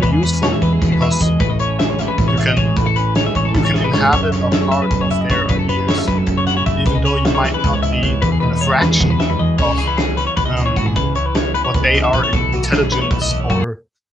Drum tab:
CC |-------|-------|-------|-------|
HH |xxxxxxx|xxxxxxx|xxxx---|xxxxxxx|
SD |--o-o--|--ooo--|--o-ooo|-oo---o|
T1 |-------|-------|-------|-------|
T2 |-------|-------|-------|-------|
BD |o--oo-o|o---o-o|o--oo--|o---o-o|

CC |-------|-------|-------|x------|
HH |xxxxxxx|xxxxxxx|x------|-xxxxxx|
SD |--oo-o-|--oo---|---o-o-|--o----|
T1 |-------|-------|-o-----|-------|
T2 |-------|-------|----o--|-------|
BD |o--oo-o|o---o-o|o---o--|o---o-o|

CC |-------|-------|
HH |xxxxxxx|xxxxxxx|
SD |--o--o-|--oo---|
T1 |-------|-------|
T2 |-------|-------|
BD |o---o-o|o---o-o|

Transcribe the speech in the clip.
useful because you can you can inhabit a part of their ideas, even though you might not be a fraction of um, what they are in intelligence or